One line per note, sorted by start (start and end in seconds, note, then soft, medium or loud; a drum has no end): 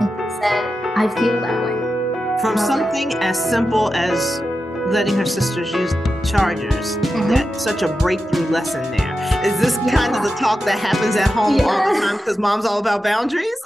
0.00 1.12 F#2 soft
0.00 1.12 C#3 soft
0.00 0.18 F#4 medium
0.00 0.18 G#4 medium
0.00 0.19 A4 medium
0.00 0.47 A4 medium
0.00 0.51 B4 medium
0.18 0.42 F#4 medium
0.18 0.42 G#4 medium
0.18 0.43 A4 medium
0.50 0.74 F#4 medium
0.50 0.75 G#4 medium
0.50 0.75 B4 medium
0.83 1.07 F#4 medium
0.83 1.07 G#4 medium
0.83 1.08 A4 medium
1.15 3.40 B2 medium
1.15 3.40 F#3 medium
1.15 1.40 E4 medium
1.15 1.40 F#4 medium
1.15 1.40 B4 loud
1.48 1.73 E4 medium
1.48 1.73 F#4 medium
1.48 1.79 A4 medium
1.48 1.73 B4 medium
1.81 2.05 E4 medium
1.81 2.06 F#4 medium
1.81 2.15 B4 medium
1.81 2.06 B4 medium
2.13 2.38 E4 medium
2.13 2.38 F#4 medium
2.13 2.38 B4 medium
2.13 2.48 F#5 medium
2.46 2.70 E4 medium
2.46 2.71 F#4 medium
2.46 2.71 B4 medium
2.46 3.11 E5 loud
2.79 3.03 E4 medium
2.79 3.03 F#4 medium
2.79 3.04 A4 medium
3.11 3.35 E4 medium
3.11 3.36 F#4 medium
3.11 3.36 B4 medium
3.11 3.73 E5 loud
3.43 6.01 E2 soft
3.43 6.01 B2 soft
3.43 3.98 E4 medium
3.43 3.98 G#4 medium
3.43 3.98 B4 medium
3.71 3.79 D#5 medium
3.78 4.43 C#5 medium
4.09 4.33 E4 medium
4.09 4.34 G#4 medium
4.09 4.34 B4 medium
4.41 4.66 E4 medium
4.41 4.66 G#4 soft
4.41 4.66 B4 medium
4.41 6.02 B4 medium
4.74 4.99 E4 medium
4.74 4.99 G#4 medium
4.74 4.99 B4 medium
5.07 5.31 E4 medium
5.07 5.32 G#4 medium
5.07 5.32 C#5 medium
5.07 snare soft
5.26 snare soft
5.40 5.64 E4 medium
5.40 5.64 G#4 medium
5.40 5.65 B4 medium
5.40 high tom medium
5.73 5.97 E4 medium
5.73 5.97 G#4 medium
5.73 5.97 C#5 medium
5.91 mid tom medium
6.05 6.30 E4 medium
6.05 6.30 G#4 medium
6.05 6.30 C#5 medium
6.05 floor tom medium
6.24 floor tom medium
6.38 8.95 C#2 soft
6.38 8.95 G#2 soft
6.38 6.62 D#4 medium
6.38 6.62 E4 medium
6.38 7.05 G#4 medium
6.38 6.62 C#5 medium
6.38 kick medium
6.38 closed hi-hat medium
6.56 closed hi-hat soft
6.70 6.94 D#4 medium
6.70 6.95 E4 medium
6.70 6.95 D#5 medium
6.70 kick medium
6.70 closed hi-hat medium
6.89 closed hi-hat soft
7.03 7.27 D#4 medium
7.03 7.28 E4 soft
7.03 7.38 B4 medium
7.03 7.28 E5 medium
7.03 snare medium
7.22 closed hi-hat soft
7.36 7.60 D#4 medium
7.36 7.60 E4 medium
7.36 7.71 C#5 medium
7.36 7.61 E5 medium
7.36 kick medium
7.36 closed hi-hat medium
7.53 closed hi-hat soft
7.68 7.93 D#4 medium
7.68 7.93 E4 medium
7.68 8.34 D#5 medium
7.68 7.93 E5 medium
7.68 closed hi-hat medium
7.86 closed hi-hat soft
8.00 8.25 D#4 medium
8.00 8.25 E4 medium
8.00 8.26 C#5 medium
8.00 kick medium
8.00 closed hi-hat medium
8.18 closed hi-hat soft
8.33 8.57 D#4 medium
8.33 8.58 E4 medium
8.33 8.58 C#5 medium
8.33 snare medium
8.65 8.90 D#4 medium
8.65 8.90 E4 medium
8.65 8.90 D#5 medium
8.65 9.01 E5 medium
8.65 snare soft
8.65 closed hi-hat medium
8.84 closed hi-hat soft
8.98 11.55 F#2 soft
8.98 11.55 C#3 medium
8.98 9.22 F#4 medium
8.98 9.23 G#4 medium
8.98 9.23 A4 medium
8.98 9.65 F#5 medium
8.98 kick medium
8.98 closed hi-hat medium
9.17 closed hi-hat soft
9.31 9.55 F#4 medium
9.31 9.55 G#4 medium
9.31 9.56 A4 medium
9.31 kick medium
9.31 closed hi-hat medium
9.49 closed hi-hat soft
9.63 9.88 F#4 medium
9.63 9.88 G#4 medium
9.63 9.88 A4 medium
9.63 10.94 G#5 medium
9.63 snare medium
9.82 closed hi-hat soft
9.96 10.20 F#4 medium
9.96 10.21 G#4 medium
9.96 10.21 A4 medium
9.96 kick medium
9.96 closed hi-hat medium
10.14 closed hi-hat soft
10.28 10.53 F#4 medium
10.28 10.53 G#4 medium
10.28 10.54 A4 medium
10.28 closed hi-hat medium
10.61 10.85 F#4 medium
10.61 10.86 G#4 medium
10.61 10.86 B4 medium
10.61 closed hi-hat medium
10.79 closed hi-hat soft
10.93 11.18 F#4 medium
10.93 11.18 G#4 medium
10.93 11.18 B4 loud
10.93 snare medium
11.11 closed hi-hat soft
11.25 11.50 F#4 medium
11.25 11.51 G#4 medium
11.25 11.51 A4 medium
11.25 kick medium
11.25 closed hi-hat medium
11.44 closed hi-hat soft
11.58 11.66 B2 medium
11.58 11.66 F#3 medium
11.58 11.66 E4 medium
11.58 11.66 F#4 medium
11.58 11.66 B4 loud
11.58 kick medium
11.58 closed hi-hat medium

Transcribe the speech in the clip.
And he said, I feel that way. From something like, as simple as letting her sisters use chargers. Mm-hmm. That's such a breakthrough lesson there. Is this yeah. kind of the talk that happens at home yeah. all the time because mom's all about boundaries?